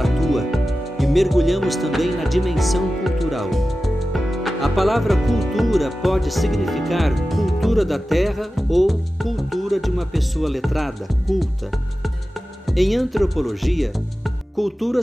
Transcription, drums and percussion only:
0.05 kick, shaker
0.23 shaker
0.54 kick, cross-stick, shaker
0.68 shaker
0.86 shaker
0.99 kick, open hi-hat, shaker
1.17 shaker
1.31 kick, shaker
1.48 shaker
1.63 cross-stick
1.80 shaker
1.94 cross-stick, clap, shaker
2.11 shaker
2.25 cross-stick, shaker
2.43 shaker
2.57 kick, shaker
2.75 shaker
3.06 kick, cross-stick, shaker
3.20 shaker
3.38 shaker
3.52 kick, open hi-hat, shaker
3.69 shaker
3.84 shaker
4.01 shaker
4.15 kick, cross-stick
4.33 shaker
4.47 cross-stick, clap, shaker
4.64 shaker
4.78 cross-stick, shaker
4.95 shaker
5.10 kick, shaker
5.27 mid tom, shaker
5.41 shaker
5.59 kick, cross-stick, shaker
5.73 shaker
5.91 shaker
6.05 kick, cross-stick, open hi-hat, shaker
6.22 shaker
6.36 kick, shaker
6.53 mid tom, shaker
6.68 cross-stick
6.85 shaker
6.99 kick, high tom, shaker
7.17 mid tom, shaker
7.31 mid tom, open hi-hat
7.48 floor tom, shaker
7.63 kick, shaker
7.80 shaker
7.94 shaker
8.11 kick, cross-stick, shaker
8.26 shaker
8.43 shaker
8.57 kick, shaker
8.75 shaker
8.89 shaker
9.06 shaker
9.20 kick, cross-stick, shaker
9.38 shaker
9.52 cross-stick, shaker
9.69 shaker
9.84 cross-stick, shaker
10.01 shaker
10.15 kick, shaker
10.33 shaker
10.46 shaker
10.64 kick, cross-stick, shaker
10.78 shaker
10.96 shaker
11.10 kick, shaker
11.27 shaker
11.42 kick, shaker
11.59 shaker
11.73 cross-stick, shaker
11.91 shaker
12.05 kick, cross-stick, shaker
12.22 shaker
12.36 cross-stick, shaker
12.53 shaker
12.68 kick, shaker
12.86 shaker
12.99 shaker
13.17 kick, cross-stick, shaker
13.31 shaker
13.49 shaker
13.62 kick, shaker
13.80 shaker
13.94 shaker
14.11 shaker
14.25 kick, cross-stick, shaker

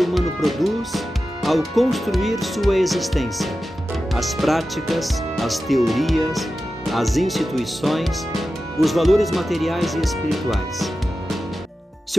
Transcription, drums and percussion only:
0.17 kick, ride bell
0.45 snare, clap, ride bell
0.66 ride bell
0.94 snare, clap, ride bell
1.15 kick, ride bell
1.43 snare, clap, ride bell
1.65 ride bell
1.92 snare, clap, ride bell
2.14 kick, ride bell
2.42 snare, clap, ride bell
2.63 kick, ride bell
2.91 snare, clap, ride bell
3.12 kick, ride bell
3.40 snare, clap, ride bell
3.62 snare
3.78 mid tom
3.89 clap
3.94 floor tom
4.11 kick, crash
4.39 snare, clap, ride bell
4.60 ride bell
4.88 snare, clap, ride bell
5.10 kick, ride bell
5.38 snare, clap, ride bell
5.60 ride bell
5.88 snare, clap, ride bell
6.09 kick, ride bell
6.37 snare, clap, ride bell
6.58 ride bell
6.86 snare, clap, ride bell
7.07 kick, ride bell
7.35 snare, clap, ride bell
7.58 ride bell
7.85 snare, clap, ride bell
8.06 kick, ride bell
8.35 snare, clap, ride bell
8.55 ride bell
8.83 snare, clap, ride bell
9.05 kick, ride bell
9.33 snare, clap, ride bell
9.54 ride bell
9.82 snare, clap, ride bell
10.03 kick, ride bell
10.32 snare, clap, ride bell
10.53 kick, ride bell
10.81 snare, clap, ride bell
11.02 kick, ride bell
11.30 snare, clap, ride bell
11.52 snare

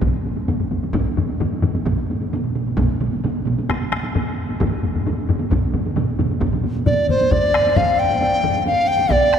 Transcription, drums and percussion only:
0.02 taiko, taiko low-mid, taiko high
0.25 taiko high
0.37 taiko high
0.48 taiko low-mid, taiko high
0.60 taiko low-mid
0.71 taiko low-mid, taiko high
0.83 taiko low-mid, taiko high
0.93 taiko, taiko low-mid, taiko high
1.17 taiko low-mid, taiko high
1.29 taiko high
1.40 taiko low-mid, taiko high
1.63 taiko low-mid, taiko high
1.75 taiko high
1.86 taiko, taiko mid, taiko high
2.10 taiko high
2.22 taiko high
2.32 taiko mid, taiko high
2.44 taiko mid
2.55 taiko mid, taiko high
2.67 taiko mid
2.77 taiko, taiko mid, taiko high
3.01 taiko mid, taiko high
3.13 taiko high
3.24 taiko mid, taiko high
3.47 taiko mid, taiko high
3.59 taiko high
3.69 taiko rim, taiko, taiko high
3.92 taiko rim, taiko high
4.04 taiko high
4.15 taiko low-mid, taiko high
4.50 taiko high
4.60 taiko, taiko low-mid, taiko high
4.83 taiko low-mid, taiko high
4.95 taiko low-mid, taiko high
5.06 taiko low-mid, taiko high
5.29 taiko low-mid, taiko high
5.40 taiko high
5.51 taiko, taiko low-mid, taiko mid, taiko high
5.74 taiko low-mid, taiko mid, taiko high
5.86 taiko high
5.96 taiko low-mid, taiko mid, taiko high
6.19 taiko low-mid, taiko mid, taiko high
6.30 taiko high
6.40 taiko, taiko low-mid, taiko mid, taiko high
6.53 taiko low-mid, taiko mid
6.63 taiko low-mid, taiko mid, taiko high
6.76 taiko high
6.86 taiko low-mid, taiko mid, taiko high
7.09 taiko low-mid, taiko mid, taiko high
7.21 taiko high
7.31 taiko, taiko low-mid, taiko high
7.54 taiko rim
7.66 taiko high
7.76 taiko low-mid, taiko high
8.10 taiko high
8.21 taiko high
8.43 taiko low-mid, taiko high
8.55 taiko high
8.66 taiko high
8.99 taiko high
9.10 taiko, taiko mid, taiko high
9.33 taiko rim

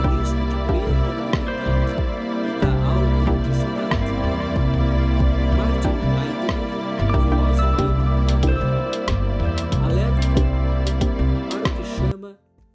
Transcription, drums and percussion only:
0.04 kick
0.69 kick
1.33 kick, cross-stick
1.98 kick
2.62 kick
3.27 kick
3.91 kick, cross-stick
4.24 mid tom
4.56 kick
4.74 mid tom
5.20 kick
5.52 mid tom
5.85 kick
6.49 kick, cross-stick
7.14 kick
7.79 kick, closed hi-hat
8.29 closed hi-hat
8.43 kick, closed hi-hat
8.93 closed hi-hat
9.08 kick, cross-stick, closed hi-hat
9.40 mid tom
9.58 closed hi-hat
9.72 kick, closed hi-hat
9.90 mid tom
10.22 closed hi-hat
10.37 kick, closed hi-hat
10.87 closed hi-hat
11.01 kick, closed hi-hat
11.51 closed hi-hat
11.65 kick, cross-stick, closed hi-hat

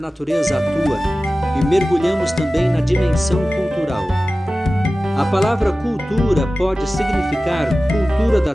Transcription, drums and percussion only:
0.47 high conga, claves
0.66 high conga
0.85 high conga
1.04 high conga
1.24 high conga, claves
1.42 high conga
1.61 high conga
1.81 high conga, claves
2.00 high conga
2.18 high conga
2.38 high conga, claves
2.56 high conga
2.76 high conga
2.94 high conga, claves
3.13 high conga
3.32 high conga
3.52 high conga, claves
3.71 high conga
3.90 high conga
4.08 high conga
4.28 high conga, claves
4.47 high conga
4.66 high conga
4.85 high conga, claves
5.04 high conga
5.23 high conga
5.42 high conga, claves
5.62 high conga
5.80 high conga
5.99 high conga, claves
6.18 high conga
6.37 high conga
6.56 high conga, claves
6.75 high conga
6.94 high conga
7.14 high conga
7.33 high conga, claves
7.52 high conga
7.71 high conga
7.90 high conga, claves
8.09 high conga
8.29 high conga

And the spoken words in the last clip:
natureza atua e mergulhamos também na dimensão cultural. A palavra cultura pode significar cultura da